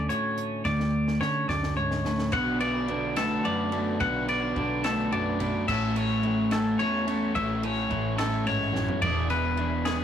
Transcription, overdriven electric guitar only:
2.32 2.61 B3 medium
2.32 2.60 D4 medium
2.32 2.59 F#4 medium
2.32 2.59 B4 loud
2.61 2.87 B3 medium
2.61 2.88 D4 medium
2.61 2.88 F#4 medium
2.61 2.88 B4 medium
2.88 3.16 B3 medium
2.88 3.16 D4 medium
2.88 3.16 F#4 medium
2.88 3.16 B4 medium
3.17 3.42 B3 medium
3.17 3.43 D4 medium
3.17 3.43 F#4 medium
3.17 3.43 B4 medium
3.43 3.72 B3 medium
3.43 3.72 D4 medium
3.43 3.71 F#4 medium
3.43 3.71 B4 medium
3.72 3.98 B3 medium
3.72 3.98 D4 medium
3.72 3.99 F#4 medium
3.72 3.99 B4 medium
3.99 4.27 B3 medium
3.99 4.28 D4 medium
3.99 4.28 F#4 medium
3.99 4.27 B4 medium
4.28 4.55 B3 medium
4.28 4.56 D4 medium
4.28 4.56 F#4 medium
4.28 4.56 B4 medium
4.57 4.84 B3 medium
4.57 4.84 D4 medium
4.57 4.83 F#4 medium
4.57 4.83 B4 medium
4.84 5.10 B3 medium
4.84 5.11 D4 medium
4.84 5.11 F#4 medium
4.84 5.11 B4 medium
5.11 5.40 B3 medium
5.11 5.39 D4 medium
5.11 5.39 F#4 medium
5.11 5.38 B4 medium
5.39 5.67 B3 medium
5.39 5.68 D4 medium
5.39 5.68 F#4 medium
5.39 5.67 B4 medium
5.67 5.95 A3 medium
5.67 5.95 C#4 loud
5.67 5.95 E4 loud
5.67 5.95 A4 loud
5.96 6.22 A3 medium
5.96 6.23 C#4 medium
5.96 6.23 E4 medium
5.96 6.24 A4 medium
6.23 6.51 A3 medium
6.23 6.51 C#4 medium
6.23 6.51 E4 medium
6.23 6.50 A4 medium
6.51 6.78 A3 medium
6.51 6.79 C#4 medium
6.51 6.79 E4 medium
6.51 6.79 A4 medium
6.79 7.06 A3 medium
6.79 7.06 C#4 medium
6.79 7.06 E4 medium
6.79 7.06 A4 loud
7.07 7.34 A3 medium
7.07 7.35 C#4 medium
7.07 7.35 E4 medium
7.07 7.35 A4 medium
7.36 7.63 A3 medium
7.36 7.63 C#4 medium
7.36 7.63 E4 loud
7.36 7.62 A4 loud
7.63 7.89 A3 medium
7.63 7.90 C#4 medium
7.63 7.90 E4 medium
7.63 7.91 A4 medium
7.90 8.17 A3 medium
7.90 8.17 C#4 medium
7.90 8.16 E4 medium
7.90 8.16 A4 medium
8.17 8.44 A3 medium
8.17 8.45 C#4 medium
8.17 8.45 E4 medium
8.17 8.45 A4 medium
8.45 8.73 A3 medium
8.45 8.72 C#4 medium
8.45 8.72 E4 medium
8.45 8.72 A4 medium
8.73 9.01 A3 medium
8.73 9.02 C#4 medium
8.73 9.01 E4 medium
8.73 9.02 A4 medium
9.02 9.30 E3 medium
9.02 9.30 B3 medium
9.02 9.30 D4 loud
9.02 9.30 G#4 loud
9.31 9.56 E3 medium
9.31 9.57 B3 medium
9.31 9.57 D4 medium
9.31 9.58 G#4 medium
9.57 9.85 E3 medium
9.57 9.85 B3 medium
9.57 9.85 D4 medium
9.57 9.85 G#4 medium
9.86 10.04 E3 medium
9.86 10.04 B3 medium
9.86 10.04 D4 medium
9.86 10.04 G#4 medium

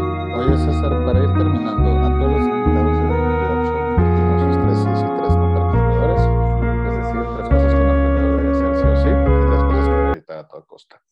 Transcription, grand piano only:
0.00 0.45 D#3 soft
0.00 0.44 A#3 soft
0.47 2.64 D#3 medium
0.91 2.61 B3 soft
1.35 3.05 D#4 soft
2.65 3.93 D#3 soft
3.09 3.94 B3 soft
3.98 5.69 F3 medium
4.41 5.69 C#4 soft
4.85 5.70 F4 soft
5.73 6.60 A#3 soft
6.17 7.47 F4 soft
6.62 7.48 A#3 soft
7.51 7.71 C#4 soft
7.73 7.93 C#4 soft
7.95 8.15 C#4 soft
8.17 8.37 C#4 soft
8.38 8.59 C#4 soft
8.60 8.81 C#4 soft
8.82 9.03 C#4 soft
9.05 9.46 C#4 soft
9.26 10.14 G#4 soft
9.48 9.69 C#4 soft
9.71 9.91 C#4 soft
9.92 10.12 C#4 soft

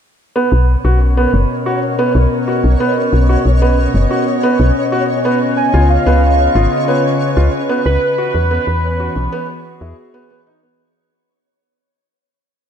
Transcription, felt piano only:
0.36 0.48 B3 medium
0.85 0.97 F#4 medium
1.17 1.30 B3 medium
1.66 1.78 F#4 medium
1.99 2.11 B3 medium
2.47 2.60 F#4 medium
2.80 2.92 B3 loud
3.29 3.41 F#4 medium
3.62 3.74 B3 loud
4.11 4.23 F#4 medium
4.43 4.56 B3 loud
4.92 5.04 F#4 medium
5.25 5.37 B3 loud
5.74 5.86 F4 medium
6.06 6.19 B3 loud
6.55 6.68 F4 medium
6.88 7.00 B3 medium
7.37 7.49 F4 medium
7.69 7.82 B3 medium
8.18 8.31 F#4 medium
8.51 8.63 B3 loud
9.00 9.12 F#4 medium
9.32 9.45 B3 loud
9.81 9.94 E4 medium
10.14 10.29 B3 loud
10.30 10.38 B3 loud
10.47 10.59 D#4 medium
10.63 10.78 B3 medium

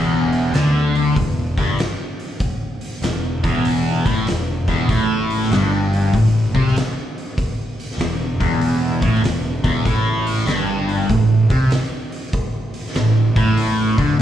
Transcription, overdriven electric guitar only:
0.00 0.53 E2 medium
0.53 1.15 D3 medium
1.16 1.49 E2 medium
1.58 1.78 G2 medium
3.04 3.36 E2 medium
3.43 4.05 E2 loud
4.05 4.26 A2 medium
4.28 4.60 E2 medium
4.68 4.89 E2 medium
4.89 5.51 A2 medium
5.52 6.13 G2 loud
6.14 6.47 A2 medium
6.54 6.75 C3 medium
8.00 8.33 E2 medium
8.40 9.02 E2 loud
9.02 9.23 A2 medium
9.22 9.56 E2 medium
9.64 9.85 E2 medium
9.85 10.47 A2 medium
10.47 11.09 G2 loud
11.09 11.42 A2 medium
11.50 11.71 C3 medium
12.96 13.28 A2 medium
13.36 13.97 A2 loud
13.98 14.18 D3 loud

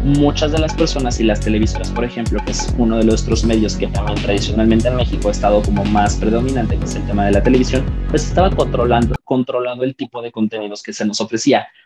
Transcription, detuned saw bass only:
0.00 0.35 F#1 medium
0.36 1.19 F#1 loud
1.21 2.04 F#1 loud
2.48 3.09 E1 loud
3.11 3.30 F#1 loud
3.32 3.73 F#1 loud
3.74 4.57 F#1 loud
4.59 5.42 F#1 loud
5.43 6.26 F#1 medium
6.28 6.68 F#1 loud
6.70 7.11 F#1 loud
7.12 7.95 F#1 loud
7.97 8.80 F#1 loud
8.81 9.16 C#2 medium

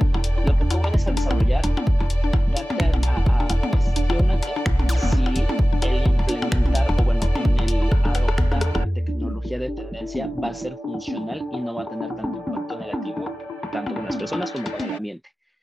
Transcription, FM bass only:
0.14 0.62 E1 loud
0.61 0.91 E2 medium
0.94 1.32 E1 loud
1.31 1.61 B1 loud
1.64 1.75 E1 loud
2.00 2.31 E1 loud
2.47 2.55 E1 medium
2.80 3.13 B1 loud
3.17 3.25 E1 medium
3.50 3.61 E1 medium
3.86 4.17 E1 loud
4.33 4.41 E1 loud
4.66 4.99 B1 loud
5.03 5.11 E1 medium
5.36 5.47 E1 medium
5.72 6.03 E1 medium
6.19 6.27 E1 loud
6.52 6.85 B1 loud
6.89 6.97 E1 medium
7.22 7.33 E1 loud
7.59 7.89 E1 medium
8.05 8.40 E1 loud
8.38 8.71 E2 medium
8.75 8.83 E1 medium
9.08 9.19 E1 medium
9.45 9.75 E1 medium
9.91 9.99 E1 loud
10.24 10.57 B1 loud
10.61 10.69 E1 medium
10.94 11.05 E1 medium
11.31 11.61 E1 medium
11.77 11.85 E1 medium
12.10 12.43 B1 loud
12.47 12.55 E1 medium
12.80 12.91 E1 medium
13.17 13.47 E1 medium
13.63 13.71 E1 loud
13.96 14.29 B1 loud
14.33 14.41 E1 medium
14.66 14.77 E1 medium

